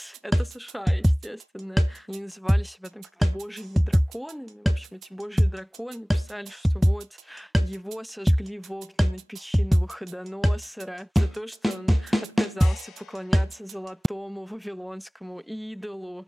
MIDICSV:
0, 0, Header, 1, 2, 480
1, 0, Start_track
1, 0, Tempo, 722892
1, 693, Time_signature, 4, 2, 24, 8
1, 9336, End_track
2, 0, Start_track
2, 0, Title_t, "Drums"
2, 94, Note_on_c, 9, 69, 65
2, 101, Note_on_c, 9, 42, 46
2, 161, Note_off_c, 9, 69, 0
2, 168, Note_off_c, 9, 42, 0
2, 213, Note_on_c, 9, 42, 76
2, 215, Note_on_c, 9, 36, 114
2, 215, Note_on_c, 9, 37, 102
2, 280, Note_off_c, 9, 42, 0
2, 281, Note_off_c, 9, 36, 0
2, 282, Note_off_c, 9, 37, 0
2, 337, Note_on_c, 9, 42, 56
2, 339, Note_on_c, 9, 69, 59
2, 403, Note_off_c, 9, 42, 0
2, 406, Note_off_c, 9, 69, 0
2, 454, Note_on_c, 9, 42, 72
2, 454, Note_on_c, 9, 69, 65
2, 520, Note_off_c, 9, 42, 0
2, 520, Note_off_c, 9, 69, 0
2, 576, Note_on_c, 9, 42, 55
2, 577, Note_on_c, 9, 36, 78
2, 643, Note_off_c, 9, 36, 0
2, 643, Note_off_c, 9, 42, 0
2, 692, Note_on_c, 9, 69, 73
2, 694, Note_on_c, 9, 36, 112
2, 695, Note_on_c, 9, 42, 100
2, 759, Note_off_c, 9, 69, 0
2, 760, Note_off_c, 9, 36, 0
2, 761, Note_off_c, 9, 42, 0
2, 815, Note_on_c, 9, 42, 57
2, 816, Note_on_c, 9, 69, 68
2, 881, Note_off_c, 9, 42, 0
2, 882, Note_off_c, 9, 69, 0
2, 930, Note_on_c, 9, 42, 56
2, 931, Note_on_c, 9, 69, 47
2, 996, Note_off_c, 9, 42, 0
2, 997, Note_off_c, 9, 69, 0
2, 1056, Note_on_c, 9, 42, 44
2, 1122, Note_off_c, 9, 42, 0
2, 1174, Note_on_c, 9, 36, 119
2, 1175, Note_on_c, 9, 37, 115
2, 1176, Note_on_c, 9, 42, 69
2, 1241, Note_off_c, 9, 36, 0
2, 1241, Note_off_c, 9, 37, 0
2, 1242, Note_off_c, 9, 42, 0
2, 1295, Note_on_c, 9, 69, 44
2, 1299, Note_on_c, 9, 42, 45
2, 1361, Note_off_c, 9, 69, 0
2, 1365, Note_off_c, 9, 42, 0
2, 1413, Note_on_c, 9, 69, 65
2, 1420, Note_on_c, 9, 42, 66
2, 1480, Note_off_c, 9, 69, 0
2, 1486, Note_off_c, 9, 42, 0
2, 1537, Note_on_c, 9, 42, 51
2, 1603, Note_off_c, 9, 42, 0
2, 1651, Note_on_c, 9, 69, 74
2, 1652, Note_on_c, 9, 42, 89
2, 1653, Note_on_c, 9, 36, 120
2, 1717, Note_off_c, 9, 69, 0
2, 1719, Note_off_c, 9, 36, 0
2, 1719, Note_off_c, 9, 42, 0
2, 1778, Note_on_c, 9, 42, 50
2, 1845, Note_off_c, 9, 42, 0
2, 1891, Note_on_c, 9, 69, 47
2, 1898, Note_on_c, 9, 42, 67
2, 1957, Note_off_c, 9, 69, 0
2, 1965, Note_off_c, 9, 42, 0
2, 2009, Note_on_c, 9, 69, 67
2, 2021, Note_on_c, 9, 42, 47
2, 2076, Note_off_c, 9, 69, 0
2, 2087, Note_off_c, 9, 42, 0
2, 2134, Note_on_c, 9, 36, 105
2, 2135, Note_on_c, 9, 42, 88
2, 2137, Note_on_c, 9, 37, 100
2, 2201, Note_off_c, 9, 36, 0
2, 2201, Note_off_c, 9, 42, 0
2, 2203, Note_off_c, 9, 37, 0
2, 2255, Note_on_c, 9, 69, 60
2, 2259, Note_on_c, 9, 42, 51
2, 2322, Note_off_c, 9, 69, 0
2, 2326, Note_off_c, 9, 42, 0
2, 2368, Note_on_c, 9, 69, 60
2, 2374, Note_on_c, 9, 46, 70
2, 2434, Note_off_c, 9, 69, 0
2, 2440, Note_off_c, 9, 46, 0
2, 2497, Note_on_c, 9, 36, 82
2, 2497, Note_on_c, 9, 42, 55
2, 2563, Note_off_c, 9, 36, 0
2, 2564, Note_off_c, 9, 42, 0
2, 2609, Note_on_c, 9, 69, 75
2, 2613, Note_on_c, 9, 36, 109
2, 2614, Note_on_c, 9, 42, 104
2, 2675, Note_off_c, 9, 69, 0
2, 2680, Note_off_c, 9, 36, 0
2, 2680, Note_off_c, 9, 42, 0
2, 2733, Note_on_c, 9, 42, 59
2, 2733, Note_on_c, 9, 69, 68
2, 2799, Note_off_c, 9, 69, 0
2, 2800, Note_off_c, 9, 42, 0
2, 2847, Note_on_c, 9, 42, 58
2, 2850, Note_on_c, 9, 69, 46
2, 2914, Note_off_c, 9, 42, 0
2, 2916, Note_off_c, 9, 69, 0
2, 2976, Note_on_c, 9, 42, 44
2, 3042, Note_off_c, 9, 42, 0
2, 3093, Note_on_c, 9, 36, 122
2, 3094, Note_on_c, 9, 37, 118
2, 3095, Note_on_c, 9, 42, 76
2, 3159, Note_off_c, 9, 36, 0
2, 3161, Note_off_c, 9, 37, 0
2, 3162, Note_off_c, 9, 42, 0
2, 3215, Note_on_c, 9, 42, 46
2, 3215, Note_on_c, 9, 69, 47
2, 3281, Note_off_c, 9, 42, 0
2, 3281, Note_off_c, 9, 69, 0
2, 3332, Note_on_c, 9, 69, 70
2, 3337, Note_on_c, 9, 42, 66
2, 3398, Note_off_c, 9, 69, 0
2, 3403, Note_off_c, 9, 42, 0
2, 3454, Note_on_c, 9, 42, 54
2, 3520, Note_off_c, 9, 42, 0
2, 3569, Note_on_c, 9, 69, 74
2, 3572, Note_on_c, 9, 36, 112
2, 3572, Note_on_c, 9, 42, 94
2, 3635, Note_off_c, 9, 69, 0
2, 3639, Note_off_c, 9, 36, 0
2, 3639, Note_off_c, 9, 42, 0
2, 3697, Note_on_c, 9, 42, 52
2, 3763, Note_off_c, 9, 42, 0
2, 3811, Note_on_c, 9, 69, 51
2, 3816, Note_on_c, 9, 42, 72
2, 3877, Note_off_c, 9, 69, 0
2, 3882, Note_off_c, 9, 42, 0
2, 3928, Note_on_c, 9, 69, 62
2, 3939, Note_on_c, 9, 42, 44
2, 3995, Note_off_c, 9, 69, 0
2, 4005, Note_off_c, 9, 42, 0
2, 4052, Note_on_c, 9, 42, 86
2, 4053, Note_on_c, 9, 36, 104
2, 4054, Note_on_c, 9, 37, 108
2, 4118, Note_off_c, 9, 42, 0
2, 4119, Note_off_c, 9, 36, 0
2, 4120, Note_off_c, 9, 37, 0
2, 4174, Note_on_c, 9, 69, 58
2, 4176, Note_on_c, 9, 42, 51
2, 4241, Note_off_c, 9, 69, 0
2, 4242, Note_off_c, 9, 42, 0
2, 4290, Note_on_c, 9, 69, 61
2, 4291, Note_on_c, 9, 46, 68
2, 4356, Note_off_c, 9, 69, 0
2, 4357, Note_off_c, 9, 46, 0
2, 4415, Note_on_c, 9, 36, 80
2, 4415, Note_on_c, 9, 42, 54
2, 4482, Note_off_c, 9, 36, 0
2, 4482, Note_off_c, 9, 42, 0
2, 4531, Note_on_c, 9, 36, 113
2, 4532, Note_on_c, 9, 42, 101
2, 4532, Note_on_c, 9, 69, 70
2, 4598, Note_off_c, 9, 36, 0
2, 4598, Note_off_c, 9, 42, 0
2, 4598, Note_off_c, 9, 69, 0
2, 4652, Note_on_c, 9, 69, 71
2, 4654, Note_on_c, 9, 42, 57
2, 4718, Note_off_c, 9, 69, 0
2, 4720, Note_off_c, 9, 42, 0
2, 4768, Note_on_c, 9, 42, 61
2, 4769, Note_on_c, 9, 69, 47
2, 4835, Note_off_c, 9, 42, 0
2, 4835, Note_off_c, 9, 69, 0
2, 4895, Note_on_c, 9, 42, 44
2, 4962, Note_off_c, 9, 42, 0
2, 5012, Note_on_c, 9, 36, 107
2, 5013, Note_on_c, 9, 37, 110
2, 5014, Note_on_c, 9, 42, 76
2, 5079, Note_off_c, 9, 36, 0
2, 5079, Note_off_c, 9, 37, 0
2, 5080, Note_off_c, 9, 42, 0
2, 5131, Note_on_c, 9, 69, 47
2, 5134, Note_on_c, 9, 42, 49
2, 5198, Note_off_c, 9, 69, 0
2, 5200, Note_off_c, 9, 42, 0
2, 5253, Note_on_c, 9, 69, 68
2, 5255, Note_on_c, 9, 42, 71
2, 5320, Note_off_c, 9, 69, 0
2, 5321, Note_off_c, 9, 42, 0
2, 5373, Note_on_c, 9, 42, 50
2, 5439, Note_off_c, 9, 42, 0
2, 5491, Note_on_c, 9, 36, 121
2, 5492, Note_on_c, 9, 42, 93
2, 5492, Note_on_c, 9, 69, 76
2, 5558, Note_off_c, 9, 36, 0
2, 5558, Note_off_c, 9, 42, 0
2, 5558, Note_off_c, 9, 69, 0
2, 5618, Note_on_c, 9, 42, 53
2, 5684, Note_off_c, 9, 42, 0
2, 5734, Note_on_c, 9, 69, 50
2, 5735, Note_on_c, 9, 42, 73
2, 5801, Note_off_c, 9, 69, 0
2, 5802, Note_off_c, 9, 42, 0
2, 5853, Note_on_c, 9, 69, 62
2, 5858, Note_on_c, 9, 42, 48
2, 5919, Note_off_c, 9, 69, 0
2, 5924, Note_off_c, 9, 42, 0
2, 5968, Note_on_c, 9, 42, 80
2, 5970, Note_on_c, 9, 37, 118
2, 5972, Note_on_c, 9, 36, 110
2, 6035, Note_off_c, 9, 42, 0
2, 6037, Note_off_c, 9, 37, 0
2, 6038, Note_off_c, 9, 36, 0
2, 6094, Note_on_c, 9, 42, 54
2, 6098, Note_on_c, 9, 69, 59
2, 6161, Note_off_c, 9, 42, 0
2, 6165, Note_off_c, 9, 69, 0
2, 6211, Note_on_c, 9, 46, 79
2, 6214, Note_on_c, 9, 69, 67
2, 6278, Note_off_c, 9, 46, 0
2, 6280, Note_off_c, 9, 69, 0
2, 6334, Note_on_c, 9, 36, 75
2, 6334, Note_on_c, 9, 42, 60
2, 6400, Note_off_c, 9, 42, 0
2, 6401, Note_off_c, 9, 36, 0
2, 6451, Note_on_c, 9, 36, 111
2, 6452, Note_on_c, 9, 42, 103
2, 6455, Note_on_c, 9, 69, 72
2, 6518, Note_off_c, 9, 36, 0
2, 6518, Note_off_c, 9, 42, 0
2, 6521, Note_off_c, 9, 69, 0
2, 6571, Note_on_c, 9, 42, 60
2, 6577, Note_on_c, 9, 69, 70
2, 6638, Note_off_c, 9, 42, 0
2, 6643, Note_off_c, 9, 69, 0
2, 6685, Note_on_c, 9, 42, 62
2, 6693, Note_on_c, 9, 69, 48
2, 6752, Note_off_c, 9, 42, 0
2, 6760, Note_off_c, 9, 69, 0
2, 6813, Note_on_c, 9, 42, 46
2, 6880, Note_off_c, 9, 42, 0
2, 6931, Note_on_c, 9, 36, 118
2, 6931, Note_on_c, 9, 37, 110
2, 6932, Note_on_c, 9, 42, 74
2, 6997, Note_off_c, 9, 36, 0
2, 6997, Note_off_c, 9, 37, 0
2, 6998, Note_off_c, 9, 42, 0
2, 7052, Note_on_c, 9, 42, 50
2, 7056, Note_on_c, 9, 69, 49
2, 7119, Note_off_c, 9, 42, 0
2, 7122, Note_off_c, 9, 69, 0
2, 7172, Note_on_c, 9, 69, 68
2, 7173, Note_on_c, 9, 42, 68
2, 7238, Note_off_c, 9, 69, 0
2, 7239, Note_off_c, 9, 42, 0
2, 7290, Note_on_c, 9, 42, 47
2, 7357, Note_off_c, 9, 42, 0
2, 7408, Note_on_c, 9, 42, 93
2, 7410, Note_on_c, 9, 36, 115
2, 7411, Note_on_c, 9, 69, 78
2, 7414, Note_on_c, 9, 38, 57
2, 7475, Note_off_c, 9, 42, 0
2, 7476, Note_off_c, 9, 36, 0
2, 7478, Note_off_c, 9, 69, 0
2, 7481, Note_off_c, 9, 38, 0
2, 7534, Note_on_c, 9, 42, 54
2, 7601, Note_off_c, 9, 42, 0
2, 7651, Note_on_c, 9, 42, 78
2, 7655, Note_on_c, 9, 69, 47
2, 7717, Note_off_c, 9, 42, 0
2, 7721, Note_off_c, 9, 69, 0
2, 7733, Note_on_c, 9, 38, 77
2, 7774, Note_on_c, 9, 69, 65
2, 7775, Note_on_c, 9, 42, 47
2, 7799, Note_off_c, 9, 38, 0
2, 7840, Note_off_c, 9, 69, 0
2, 7842, Note_off_c, 9, 42, 0
2, 7889, Note_on_c, 9, 42, 84
2, 7891, Note_on_c, 9, 36, 114
2, 7894, Note_on_c, 9, 38, 69
2, 7956, Note_off_c, 9, 42, 0
2, 7957, Note_off_c, 9, 36, 0
2, 7960, Note_off_c, 9, 38, 0
2, 8012, Note_on_c, 9, 69, 59
2, 8014, Note_on_c, 9, 42, 55
2, 8054, Note_on_c, 9, 38, 101
2, 8079, Note_off_c, 9, 69, 0
2, 8080, Note_off_c, 9, 42, 0
2, 8120, Note_off_c, 9, 38, 0
2, 8129, Note_on_c, 9, 69, 66
2, 8130, Note_on_c, 9, 42, 79
2, 8195, Note_off_c, 9, 69, 0
2, 8197, Note_off_c, 9, 42, 0
2, 8218, Note_on_c, 9, 38, 93
2, 8257, Note_on_c, 9, 42, 60
2, 8284, Note_off_c, 9, 38, 0
2, 8324, Note_off_c, 9, 42, 0
2, 8369, Note_on_c, 9, 69, 84
2, 8372, Note_on_c, 9, 36, 121
2, 8374, Note_on_c, 9, 42, 110
2, 8374, Note_on_c, 9, 49, 109
2, 8436, Note_off_c, 9, 69, 0
2, 8438, Note_off_c, 9, 36, 0
2, 8440, Note_off_c, 9, 49, 0
2, 8441, Note_off_c, 9, 42, 0
2, 8490, Note_on_c, 9, 69, 79
2, 8493, Note_on_c, 9, 42, 61
2, 8557, Note_off_c, 9, 69, 0
2, 8559, Note_off_c, 9, 42, 0
2, 8606, Note_on_c, 9, 69, 50
2, 8608, Note_on_c, 9, 42, 65
2, 8672, Note_off_c, 9, 69, 0
2, 8674, Note_off_c, 9, 42, 0
2, 8733, Note_on_c, 9, 42, 46
2, 8799, Note_off_c, 9, 42, 0
2, 8851, Note_on_c, 9, 36, 123
2, 8851, Note_on_c, 9, 37, 127
2, 8852, Note_on_c, 9, 42, 83
2, 8917, Note_off_c, 9, 36, 0
2, 8918, Note_off_c, 9, 37, 0
2, 8919, Note_off_c, 9, 42, 0
2, 8973, Note_on_c, 9, 42, 50
2, 8973, Note_on_c, 9, 69, 49
2, 9040, Note_off_c, 9, 42, 0
2, 9040, Note_off_c, 9, 69, 0
2, 9091, Note_on_c, 9, 69, 72
2, 9092, Note_on_c, 9, 42, 79
2, 9158, Note_off_c, 9, 69, 0
2, 9159, Note_off_c, 9, 42, 0
2, 9211, Note_on_c, 9, 42, 56
2, 9277, Note_off_c, 9, 42, 0
2, 9336, End_track
0, 0, End_of_file